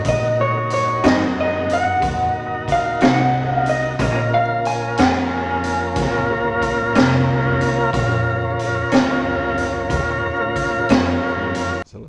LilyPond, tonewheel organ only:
\new Staff \with { instrumentName = "Tonewheel organ" } { \time 12/8 \key bes \minor \tempo 4. = 61 <ees' ges' bes'>1. | <bes des' f' bes'>1. | <des' f' bes'>1. | }